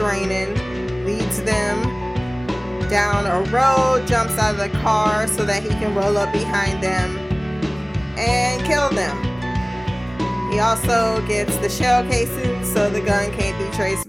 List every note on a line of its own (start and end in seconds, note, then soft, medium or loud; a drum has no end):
0.00 0.19 B1 medium
0.00 0.20 B2 medium
0.00 0.25 B2 medium
0.00 0.21 F#3 medium
0.00 0.25 F#3 medium
0.00 0.25 B3 medium
0.00 3.09 B3 medium
0.00 0.26 D4 medium
0.00 3.09 D4 medium
0.00 0.26 F#4 medium
0.00 3.09 B4 medium
0.00 0.26 C#5 medium
0.00 0.55 E5 medium
0.23 0.51 B1 medium
0.23 0.53 B2 medium
0.23 0.53 F#3 medium
0.23 0.57 B3 medium
0.23 ride medium
0.27 0.57 D4 medium
0.27 0.58 F#4 medium
0.27 0.59 C#5 medium
0.55 0.83 B1 medium
0.55 0.86 B2 medium
0.55 1.05 B2 medium
0.55 0.86 F#3 medium
0.55 1.05 F#3 medium
0.55 0.87 B3 medium
0.55 1.05 B3 medium
0.55 1.06 D4 medium
0.55 1.05 F#4 medium
0.55 2.46 A4 medium
0.55 2.46 D5 medium
0.55 kick loud
0.55 ride medium
0.73 snare soft
0.88 1.15 B1 medium
0.88 1.17 B2 medium
0.88 ride medium
1.05 1.21 B3 soft
1.05 1.22 D4 soft
1.05 1.22 F#4 medium
1.05 1.21 C#5 medium
1.20 1.47 B1 medium
1.20 1.49 B2 medium
1.20 1.37 B2 medium
1.20 1.49 F#3 medium
1.20 1.38 F#3 medium
1.20 1.38 B3 medium
1.20 1.38 D4 medium
1.20 1.38 F#4 medium
1.20 1.37 C#5 medium
1.20 snare loud
1.20 ride medium
1.38 1.51 B3 soft
1.38 1.53 D4 medium
1.38 1.54 F#4 medium
1.38 1.53 C#5 medium
1.51 1.80 B1 medium
1.51 1.82 B2 medium
1.51 1.82 F#3 medium
1.51 1.83 B3 medium
1.51 1.69 B3 medium
1.51 1.69 D4 medium
1.51 1.70 F#4 medium
1.51 1.68 B5 medium
1.51 kick medium
1.51 ride medium
1.56 1.71 C#5 medium
1.69 2.03 B3 soft
1.69 2.02 D4 soft
1.69 2.02 F#4 medium
1.69 1.84 A5 medium
1.83 2.11 B1 medium
1.83 2.13 B2 medium
1.83 2.13 F#3 medium
1.83 2.00 B5 medium
1.83 kick loud
1.83 ride medium
2.01 2.18 D4 medium
2.01 2.18 F#4 medium
2.01 2.18 C#5 medium
2.01 2.16 A5 medium
2.06 2.16 B3 soft
2.15 2.44 B1 medium
2.15 2.46 B2 medium
2.15 2.47 F#3 medium
2.15 2.47 B3 loud
2.15 2.49 B3 medium
2.15 2.50 D4 medium
2.15 2.50 F#4 medium
2.15 2.48 F#5 medium
2.15 kick medium
2.15 ride medium
2.49 2.76 B1 medium
2.49 2.82 B2 medium
2.49 2.78 F#3 medium
2.49 2.82 F#3 medium
2.49 2.81 B3 medium
2.49 2.82 D4 medium
2.49 2.82 F#4 medium
2.49 2.83 C#5 medium
2.49 2.80 B5 medium
2.49 snare loud
2.49 ride medium
2.80 3.08 C#2 medium
2.80 3.10 B2 medium
2.80 3.10 F#3 medium
2.80 3.14 B3 medium
2.80 3.14 D4 medium
2.80 3.15 F#4 medium
2.80 3.44 F#5 medium
2.80 kick medium
2.80 ride medium
2.85 3.15 C#5 medium
3.13 3.40 D2 medium
3.13 3.43 D3 medium
3.13 3.62 D3 medium
3.13 3.43 F#3 medium
3.13 3.62 F#3 medium
3.13 8.23 A3 medium
3.13 3.44 A3 medium
3.13 3.63 A3 medium
3.13 3.63 D4 medium
3.13 8.23 F#4 medium
3.13 5.68 D5 medium
3.13 kick loud
3.13 ride medium
3.17 3.63 F#4 medium
3.17 3.63 D5 medium
3.45 3.72 D2 medium
3.45 3.74 D3 medium
3.45 3.74 F#3 medium
3.45 3.62 F#5 medium
3.45 ride medium
3.62 3.80 D4 soft
3.62 3.80 F#4 soft
3.62 3.79 D5 medium
3.62 3.93 A5 medium
3.67 3.79 A3 soft
3.77 4.04 D2 medium
3.77 4.06 D3 medium
3.77 3.95 D3 medium
3.77 4.06 F#3 medium
3.77 3.95 F#3 medium
3.77 3.95 A3 medium
3.77 snare loud
3.77 ride medium
3.81 3.96 D4 medium
3.81 3.96 F#4 medium
3.81 3.95 D5 medium
3.96 4.11 A3 soft
3.96 4.12 D4 soft
3.96 4.11 F#4 soft
3.96 4.11 D5 medium
3.96 4.26 F#5 medium
4.09 4.36 D2 medium
4.09 4.40 D3 medium
4.09 4.40 F#3 medium
4.09 4.40 A3 medium
4.09 4.27 A3 medium
4.09 kick medium
4.09 ride medium
4.14 4.28 D4 medium
4.14 4.27 F#4 medium
4.14 4.26 D5 medium
4.27 4.60 A3 soft
4.27 4.60 D4 soft
4.27 4.59 F#4 soft
4.27 4.58 D5 soft
4.27 4.42 E5 medium
4.41 4.69 D2 medium
4.41 4.71 D3 medium
4.41 4.71 F#3 medium
4.41 5.05 D5 medium
4.41 kick loud
4.41 ride medium
4.59 4.72 A3 soft
4.59 4.73 D4 soft
4.59 4.74 F#4 soft
4.59 4.75 D5 medium
4.73 5.01 D2 medium
4.73 5.04 D3 medium
4.73 5.04 F#3 medium
4.73 4.90 A3 medium
4.73 5.04 A3 loud
4.73 4.90 D4 medium
4.73 4.89 F#4 medium
4.73 4.88 D5 medium
4.73 kick medium
4.73 ride medium
4.89 5.06 A3 soft
4.89 5.07 D4 soft
4.89 5.06 F#4 soft
4.89 5.06 D5 soft
5.05 5.33 D2 medium
5.05 5.35 D3 medium
5.05 5.39 D3 medium
5.05 5.35 F#3 medium
5.05 5.38 F#3 medium
5.05 5.36 A3 medium
5.05 5.37 D4 medium
5.05 5.38 F#4 medium
5.05 5.39 D5 medium
5.05 snare loud
5.05 ride medium
5.37 5.66 D2 medium
5.37 5.67 D3 medium
5.37 5.68 F#3 medium
5.37 5.69 A3 medium
5.37 5.70 D4 medium
5.37 5.70 F#4 medium
5.37 5.71 D5 medium
5.37 6.02 F#5 medium
5.37 ride medium
5.68 5.97 D2 medium
5.68 6.18 D3 medium
5.68 6.00 D3 medium
5.68 6.01 F#3 medium
5.68 6.19 F#3 medium
5.68 6.19 A3 medium
5.68 6.01 A3 medium
5.68 6.19 D4 medium
5.68 6.18 F#4 medium
5.68 6.17 D5 medium
5.68 8.24 E5 medium
5.68 kick loud
5.68 ride medium
6.02 6.30 D2 medium
6.02 6.32 D3 medium
6.02 6.19 F#5 medium
6.02 ride medium
6.18 6.35 A3 soft
6.18 6.35 D4 soft
6.18 6.35 F#4 soft
6.18 6.34 D5 medium
6.18 6.51 A5 medium
6.34 6.62 D2 medium
6.34 6.51 D3 medium
6.34 6.64 D3 medium
6.34 6.51 F#3 medium
6.34 6.64 F#3 medium
6.34 6.51 A3 medium
6.34 6.51 D4 medium
6.34 6.52 F#4 medium
6.34 6.51 D5 medium
6.34 snare medium
6.34 ride medium
6.52 6.66 A3 soft
6.52 6.68 D4 soft
6.52 6.68 F#4 medium
6.52 6.67 D5 medium
6.52 6.83 F#5 medium
6.66 6.93 D2 medium
6.66 6.97 D3 medium
6.66 6.97 F#3 medium
6.66 6.97 A3 loud
6.66 7.15 A3 medium
6.66 7.16 D4 medium
6.66 7.16 F#4 medium
6.66 kick medium
6.66 ride medium
6.71 7.15 D5 medium
6.86 6.99 E5 medium
6.98 7.26 D2 medium
6.98 7.28 D3 medium
6.98 7.28 F#3 medium
6.98 7.59 A4 medium
6.98 7.62 D5 medium
6.98 kick loud
6.98 ride medium
7.16 7.31 A3 soft
7.16 7.32 D4 soft
7.16 7.32 F#4 soft
7.16 7.32 D5 medium
7.31 7.58 D2 medium
7.31 7.61 D3 medium
7.31 7.61 F#3 medium
7.31 7.62 A3 loud
7.31 7.63 A3 medium
7.31 7.63 D4 medium
7.31 7.64 F#4 medium
7.31 kick medium
7.31 ride medium
7.35 7.64 D5 medium
7.62 7.90 D2 medium
7.62 7.95 D3 medium
7.62 7.92 D3 medium
7.62 7.96 F#3 medium
7.62 7.93 F#3 medium
7.62 7.94 A3 medium
7.62 7.95 D4 medium
7.62 7.96 F#4 medium
7.62 7.96 D5 medium
7.62 snare loud
7.62 ride medium
7.94 8.22 C#2 medium
7.94 8.25 D3 medium
7.94 8.25 F#3 medium
7.94 8.27 A3 medium
7.94 8.28 D4 medium
7.94 8.28 F#4 medium
7.94 8.29 D5 medium
7.94 kick medium
7.94 ride medium
8.27 8.54 B1 medium
8.27 8.58 B2 medium
8.27 8.76 B2 medium
8.27 8.58 F#3 medium
8.27 8.76 F#3 medium
8.27 13.37 B3 medium
8.27 8.58 B3 medium
8.27 8.76 B3 medium
8.27 13.38 D4 medium
8.27 8.77 D4 medium
8.27 8.77 F#4 medium
8.27 13.38 B4 medium
8.27 8.76 C#5 medium
8.27 8.59 B5 medium
8.27 kick loud
8.27 ride medium
8.43 snare soft
8.59 8.86 B1 medium
8.59 8.89 B2 medium
8.59 8.89 F#3 medium
8.59 8.75 A5 medium
8.59 ride medium
8.77 8.93 B3 soft
8.77 8.93 D4 soft
8.77 8.93 F#4 medium
8.77 8.92 C#5 soft
8.77 9.08 D6 medium
8.91 9.19 B1 medium
8.91 9.21 B2 medium
8.91 9.09 B2 medium
8.91 9.21 F#3 medium
8.91 9.09 F#3 medium
8.91 9.09 B3 medium
8.91 9.09 D4 medium
8.91 9.09 F#4 medium
8.91 9.08 C#5 medium
8.91 snare loud
8.91 ride medium
9.09 9.22 B3 soft
9.09 9.24 D4 soft
9.09 9.24 F#4 medium
9.09 9.24 C#5 medium
9.09 9.39 B5 medium
9.23 9.51 B1 medium
9.23 9.54 B2 medium
9.23 9.54 F#3 medium
9.23 9.40 B3 medium
9.23 9.54 B3 loud
9.23 9.41 D4 medium
9.23 9.39 F#4 medium
9.23 9.39 C#5 medium
9.23 kick medium
9.23 ride medium
9.40 9.73 B3 soft
9.40 9.73 D4 soft
9.40 9.72 F#4 soft
9.40 9.71 C#5 medium
9.40 10.19 A5 medium
9.55 9.83 B1 medium
9.55 9.85 F#3 medium
9.55 kick loud
9.55 ride medium
9.72 9.87 B3 soft
9.72 9.88 D4 soft
9.72 9.89 F#4 soft
9.72 9.88 C#5 soft
9.87 10.15 B1 medium
9.87 10.17 B2 medium
9.87 10.18 F#3 medium
9.87 10.18 B3 medium
9.87 10.20 B3 medium
9.87 10.20 D4 medium
9.87 10.21 F#4 medium
9.87 kick medium
9.87 ride medium
9.91 10.21 C#5 medium
10.19 10.47 B1 medium
10.19 10.48 B2 medium
10.19 10.52 B2 medium
10.19 10.49 F#3 medium
10.19 10.53 F#3 medium
10.19 10.51 B3 medium
10.19 10.52 D4 medium
10.19 10.53 F#4 medium
10.19 10.53 C#5 medium
10.19 11.45 B5 medium
10.19 snare loud
10.19 ride medium
10.52 10.80 B1 medium
10.52 10.81 B2 medium
10.52 10.81 F#3 medium
10.52 10.84 B3 medium
10.52 10.84 D4 medium
10.52 10.85 F#4 medium
10.52 10.85 C#5 medium
10.52 ride medium
10.83 11.11 B1 medium
10.83 11.14 B2 medium
10.83 11.32 B2 medium
10.83 11.14 F#3 medium
10.83 11.33 F#3 medium
10.83 11.14 B3 medium
10.83 11.33 B3 medium
10.83 11.33 D4 medium
10.83 11.33 F#4 medium
10.83 11.32 C#5 medium
10.83 kick loud
10.83 ride medium
11.15 11.43 B1 medium
11.15 11.45 B2 medium
11.15 11.45 F#3 medium
11.15 ride medium
11.33 11.48 B3 medium
11.33 11.49 D4 medium
11.33 11.49 F#4 medium
11.33 11.49 C#5 medium
11.48 11.76 B1 medium
11.48 11.77 B2 medium
11.48 11.65 B2 medium
11.48 11.78 F#3 medium
11.48 11.65 F#3 medium
11.48 11.65 B3 medium
11.48 11.66 D4 medium
11.48 11.65 F#4 loud
11.48 11.64 C#5 medium
11.48 snare loud
11.48 ride medium
11.65 11.80 B3 soft
11.65 11.81 D4 soft
11.65 11.81 F#4 medium
11.65 11.81 C#5 medium
11.80 12.07 B1 medium
11.80 12.11 B2 loud
11.80 12.11 F#3 medium
11.80 11.97 B3 medium
11.80 12.11 B3 medium
11.80 11.98 D4 medium
11.80 11.96 F#4 medium
11.80 kick medium
11.80 ride medium
11.84 11.96 C#5 medium
11.97 12.31 B3 soft
11.97 12.29 D4 medium
11.97 12.29 F#4 medium
11.97 12.28 C#5 medium
12.12 12.40 B1 medium
12.12 12.41 B2 medium
12.12 12.42 F#3 medium
12.12 kick loud
12.12 ride medium
12.29 12.44 B3 soft
12.29 12.45 D4 medium
12.29 12.46 F#4 medium
12.29 12.45 C#5 medium
12.44 12.72 B1 medium
12.44 12.75 B2 medium
12.44 12.75 F#3 loud
12.44 12.75 B3 loud
12.44 12.75 B3 medium
12.44 12.76 D4 medium
12.44 12.76 F#4 medium
12.44 kick medium
12.44 ride medium
12.48 12.76 C#5 medium
12.75 13.05 B1 medium
12.75 13.08 B2 medium
12.75 13.06 B2 medium
12.75 13.09 F#3 medium
12.75 13.06 F#3 medium
12.75 13.07 B3 medium
12.75 13.08 D4 medium
12.75 13.09 F#4 medium
12.75 13.10 C#5 medium
12.75 snare loud
12.75 ride medium
13.08 13.36 B1 medium
13.08 13.38 B2 medium
13.08 13.38 F#3 medium
13.08 13.40 B3 medium
13.08 13.40 D4 medium
13.08 13.41 F#4 medium
13.08 13.41 C#5 medium
13.08 kick medium
13.08 ride medium
13.40 13.68 A1 medium
13.40 13.71 A3 medium
13.40 13.89 A3 medium
13.40 14.03 A3 medium
13.40 14.03 E4 medium
13.40 13.71 E4 medium
13.40 13.89 E4 medium
13.40 13.71 A4 medium
13.40 13.89 A4 medium
13.40 14.03 C#5 medium
13.40 13.87 C#5 medium
13.40 13.73 B5 medium
13.40 kick loud
13.40 ride medium
13.72 14.01 A1 medium
13.72 14.02 A3 medium
13.72 14.02 E4 medium
13.72 13.88 A5 medium
13.72 ride medium
13.88 14.03 E4 soft
13.88 14.03 A4 soft
13.88 14.03 C#5 medium
13.88 14.03 C6 medium